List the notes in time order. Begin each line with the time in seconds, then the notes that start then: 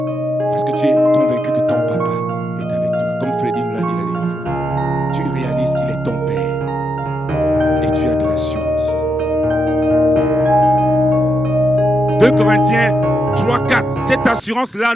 Already playing: C3 C4 D#4 G#4 C#5 C6
0.07 D#5
0.40 G#4
0.73 D#4 D#5
0.96 C4
1.05 C6
1.20 D#4
1.37 D#5
1.45 C4
1.68 A#2 F5
1.93 F3
2.00 C#6
2.29 F5
2.60 D#5
2.93 F5
3.23 G#4
3.54 F5
3.78 F3
3.83 C#6
4.14 F5
4.22 F3
4.45 C#2 F5
4.70 C#3
4.77 A#5
5.10 F5
5.42 D#5
5.75 F5
6.07 A#4
6.37 F5
6.61 C#3
6.67 A#5
6.98 F5
7.06 C#3
7.29 D#2 D#5
7.55 A#2
7.60 G5
7.76 D#4
7.93 D#5
8.24 C#5
8.56 D#5
8.88 A#4
9.19 D#4 D#5
9.43 A#2
9.50 G5
9.67 D#4
9.82 D#5
9.90 A#2
10.16 C2 D#5
10.39 C3
10.45 G#5
10.62 D#4
10.78 D#5
11.12 C#5
11.45 D#5
11.78 G#4
12.08 D#4 D#5
12.33 C3
12.42 G#5
12.57 D#4
12.73 D#5
12.79 C3
13.02 C#2 C#5
13.27 G#2
13.33 F5
13.50 C#4
13.65 C#5
13.96 C#2 C#5
14.21 C#3
14.28 F5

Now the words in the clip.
Parce que tu es convaincu que ton papa est avec toi. Comme Freddy nous l'a dit la dernière fois. Tu réalises qu'il est ton père. Et tu as de l'assurance. 2 Corinthiens 3, 4. Cette assurance-là,